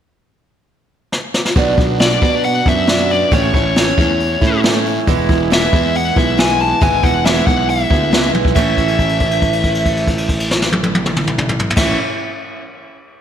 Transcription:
1.12 snare
1.34 snare
1.45 snare
1.56 B1 B2 F#3 B3 D4, kick, open hi-hat
1.77 B1 F#3 B3 D4, kick, open hi-hat
1.99 B2 F#3 B3 D4 D5, snare, open hi-hat
2.21 B2 F#3 B3 D4, kick, open hi-hat
2.43 F#5, open hi-hat
2.66 F#2 F#3 B3 D4 E5, kick, open hi-hat
2.87 B2 F#3 B3 D4, snare, open hi-hat
3.10 D5, open hi-hat
3.31 A1 A2 E3 A3 C#4 E4 C#5, kick, open hi-hat
3.54 A1 A3 C#4 E4, kick, open hi-hat
3.76 A2 E3 A3 C#4 E4, snare, open hi-hat
3.98 E2 A3 C#4 E4, kick, open hi-hat
4.20 open hi-hat
4.41 A2 A3 C#4 E4, kick, open hi-hat
4.64 E3 A3 C#4 E4, snare, open hi-hat
4.86 open hi-hat
5.07 E1 E3 G#3 B3 E4, kick, open hi-hat
5.29 E1 G#3 B3 E4, kick, open hi-hat
5.51 E3 G#3 B3 E4 E5, snare, open hi-hat
5.73 E2 G#3 B3 E4, kick, open hi-hat
5.95 F#5, open hi-hat
6.16 B1 G#3 B3 E4 E5, kick, open hi-hat
6.37 E3 G#3 B3 E4 G#5, snare, open hi-hat
6.60 A5, open hi-hat
6.81 G#1 E3 G#3 B3 E4 G#5, kick, open hi-hat
7.03 E1 G#3 B3 E4 F#5, kick, open hi-hat
7.25 E3 G#3 B3 E4 E5, snare, open hi-hat
7.46 B1 G#3 B3 E4 F#5, kick, open hi-hat
7.69 E5, open hi-hat
7.90 D2 G#3 B3 E4, kick, open hi-hat
8.11 C#2 E3 G#3 B3 E4, snare, open hi-hat
8.34 B1, high tom
8.45 kick
8.55 A1 A2 E3 A3 C#4 E4 E5, kick, crash
8.77 kick, crash
8.88 crash
8.99 kick, crash
9.09 crash
9.20 kick, crash
9.31 crash
9.42 kick, crash
9.53 crash
9.64 kick, crash
9.75 crash
9.86 kick, crash
9.97 crash
10.07 kick, crash
10.18 crash
10.29 kick, crash
10.40 crash
10.51 snare
10.62 snare
10.72 high tom
10.83 high tom
10.95 high tom
11.06 mid tom
11.16 mid tom
11.27 mid tom
11.38 mid tom
11.49 mid tom
11.59 floor tom
11.70 floor tom
11.76 A1 A2 E3 A3 C#4 E4 E5, kick, snare, crash

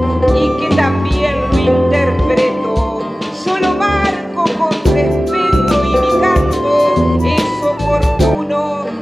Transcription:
Already playing: E2 E3 A3 C4 D4 G4 C6
0.27 D2 E3 A3 C4 D4 G4 D6, kick, closed hi-hat
0.69 F#2 F#3 A#3 C#4 D#4 G#4 C#6, snare, closed hi-hat
1.11 C2 C#6, kick, closed hi-hat
1.52 F2 F3 A3 C4 D4 G4 C6, kick, closed hi-hat
1.94 closed hi-hat
2.19 F3 A3 C4 D4 D#4, kick
2.29 E4
2.37 snare, closed hi-hat
2.76 kick, closed hi-hat
3.21 snare
3.46 snare
3.60 D2 F3 A3 C4 D4 G4, snare
3.88 D2
4.04 snare
4.46 snare
4.71 snare
4.85 D2 F3 A3 C4 E4 G4, kick, closed hi-hat, shaker
5.11 shaker
5.27 E6, closed hi-hat, shaker
5.53 C2 F3 A3 C4 E4 G4, kick, shaker
5.68 D6, finger snap, snare, shaker
5.73 closed hi-hat
5.96 shaker
6.09 D2 A3 C4 E4 F4, closed hi-hat, shaker
6.14 F#4
6.21 G4
6.36 D2, kick, shaker
6.49 C6 D6, closed hi-hat, shaker
6.79 closed hi-hat, shaker
6.96 E2, closed hi-hat
7.20 B5, shaker
7.38 finger snap, snare, closed hi-hat, shaker
7.62 shaker
7.77 A1 A5, closed hi-hat
8.02 kick, closed hi-hat, shaker
8.19 D2 F3 A3 C4 E4 A4 G5, kick, closed hi-hat, shaker

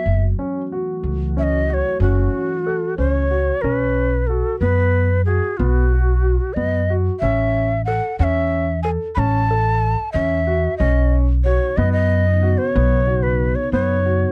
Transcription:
Already playing: E5
0.05 F#1 E3 A3 F#4
0.39 C#4
0.72 F#4
1.03 C#2
1.37 C#4 E5
1.43 D#5
1.69 F#4 D#5
1.74 C#5
2.00 F#1 C#4 F#4
2.67 A4
2.98 C#2 C#4 C5
3.09 C#5
3.31 F#4
3.62 B1 C#4 A#4
3.75 B4
4.27 F#4 A4
4.60 F#2 B3 B4
5.25 F#4 G#4
5.57 B1 B3 F4
5.69 F#4
5.93 F#4
6.53 F#2 B3 D#5
6.90 F#4
7.20 A1 C#4 E5
7.85 A4 F#5
8.19 E2 C#4 F#5
8.23 E5
8.83 A4 G#5
9.15 A1 C#4 B5
9.19 A5
9.51 A4
10.12 E2 C#4 E5
10.47 F#4
10.78 B1 C#3 B3 C#4 D#4 D#5
11.44 F#4 C#5
11.77 F#2 B3 D#5
11.93 D#5
12.43 F#4
12.58 C5
12.69 C#5
12.75 B1 B3
13.07 F#4
13.23 B4
13.55 C#5
13.72 F#2 B3 C#5
14.06 F#4

